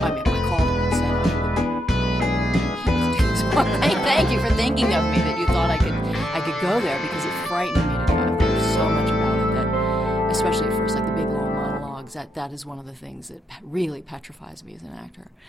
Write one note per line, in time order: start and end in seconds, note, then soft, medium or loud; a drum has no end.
0.00 0.12 G3 medium
0.00 0.12 A3 medium
0.00 0.13 C4 medium
0.00 0.13 D#4 medium
0.00 0.22 D#5 medium
0.26 0.52 F1 medium
0.26 0.47 D#3 medium
0.26 0.47 A3 medium
0.26 0.47 C4 medium
0.26 0.46 F4 medium
0.26 1.88 B4 loud
0.26 kick medium
0.26 closed hi-hat medium
0.59 1.61 E1 medium
0.59 0.90 G#3 medium
0.59 0.90 B3 medium
0.59 0.90 D4 medium
0.59 0.90 E4 medium
0.59 kick medium
0.59 closed hi-hat medium
0.91 1.13 E3 medium
0.91 1.12 B3 medium
0.91 1.12 D4 medium
0.91 1.12 G#4 medium
0.91 closed hi-hat medium
1.09 1.60 G#3 medium
1.09 1.61 B3 medium
1.09 1.61 D4 medium
1.09 1.61 E4 medium
1.24 snare loud
1.24 closed hi-hat medium
1.56 1.78 E3 medium
1.56 1.77 B3 medium
1.56 1.77 D4 medium
1.56 1.77 G#4 medium
1.56 closed hi-hat medium
1.89 2.66 B1 medium
1.89 2.74 G#3 medium
1.89 2.74 B3 medium
1.89 2.74 D4 medium
1.89 2.74 E4 medium
1.89 2.21 B4 medium
1.89 kick medium
1.89 closed hi-hat medium
2.21 2.43 E3 soft
2.21 2.43 B3 medium
2.21 2.43 D4 medium
2.21 2.53 G#4 medium
2.21 2.42 G#4 medium
2.21 closed hi-hat medium
2.54 2.88 G#4 medium
2.54 snare loud
2.54 closed hi-hat medium
2.87 3.13 E2 loud
2.87 3.08 E3 medium
2.87 3.08 B3 medium
2.87 3.08 D4 medium
2.87 3.08 G#4 medium
2.87 3.19 B4 medium
2.87 kick medium
2.87 closed hi-hat medium
3.19 3.84 A1 medium
3.19 3.51 G3 medium
3.19 3.51 A3 medium
3.19 3.51 C4 medium
3.19 3.51 E4 medium
3.19 3.52 C5 medium
3.19 kick loud
3.19 closed hi-hat medium
3.52 3.74 E3 medium
3.52 3.73 A3 medium
3.52 3.73 C4 medium
3.52 3.73 G4 medium
3.52 3.84 C5 medium
3.52 closed hi-hat medium
3.69 4.21 G3 medium
3.69 4.21 B3 medium
3.69 4.21 C4 medium
3.69 4.21 E4 medium
3.84 4.17 A4 medium
3.84 snare loud
3.84 closed hi-hat medium
4.03 muted fretless electric bass stroke soft
4.17 4.43 C2 medium
4.17 4.39 E3 medium
4.17 4.39 A3 medium
4.17 4.39 C4 medium
4.17 4.38 G4 medium
4.17 4.50 C5 medium
4.17 closed hi-hat medium
4.48 5.27 D2 loud
4.48 5.34 F3 medium
4.48 5.34 A3 medium
4.48 5.34 C4 medium
4.48 5.34 E4 medium
4.48 4.59 C5 medium
4.48 kick medium
4.48 closed hi-hat medium
4.83 5.04 A3 medium
4.83 5.03 C4 medium
4.83 5.03 F4 medium
4.83 5.47 A4 medium
4.83 closed hi-hat soft
5.15 snare medium
5.15 closed hi-hat medium
5.48 5.73 B1 medium
5.48 5.69 A3 medium
5.48 5.69 C4 medium
5.48 5.69 F4 medium
5.48 5.78 A4 medium
5.48 kick medium
5.48 closed hi-hat medium
5.79 6.22 A1 loud
5.79 6.11 G3 medium
5.79 6.11 B3 medium
5.79 6.12 C4 medium
5.79 6.12 E4 medium
5.79 kick loud
5.79 closed hi-hat medium
5.79 crash medium
6.15 6.45 A4 medium
6.15 6.46 D5 medium
6.47 6.76 A4 medium
6.47 6.78 D5 medium
6.80 7.09 A4 medium
6.80 7.11 C5 medium
7.13 7.42 A4 medium
7.13 7.44 C5 medium
7.46 7.76 D5 medium
7.75 8.01 A#1 medium
7.75 8.28 A#3 medium
7.75 8.28 C4 medium
7.75 8.28 D4 medium
7.75 8.28 F4 loud
7.75 8.09 A4 medium
7.75 kick medium
7.75 snare loud
7.75 closed hi-hat medium
8.07 8.34 E2 loud
8.07 8.30 F3 medium
8.07 8.29 G#3 medium
8.07 8.29 D4 medium
8.07 8.29 F4 medium
8.07 8.41 A4 medium
8.07 kick medium
8.07 closed hi-hat medium
8.39 11.85 A1 medium
8.39 11.89 E3 medium
8.39 11.77 G3 medium
8.39 11.77 A3 medium
8.39 11.77 C4 medium
8.39 11.77 E4 medium
8.39 11.87 A4 medium
8.39 kick loud
8.39 crash medium
8.43 11.93 A3 medium
8.49 11.99 G4 medium
8.75 9.69 D5 loud
9.73 10.04 C5 medium
10.06 10.36 A4 medium
10.37 12.48 A4 medium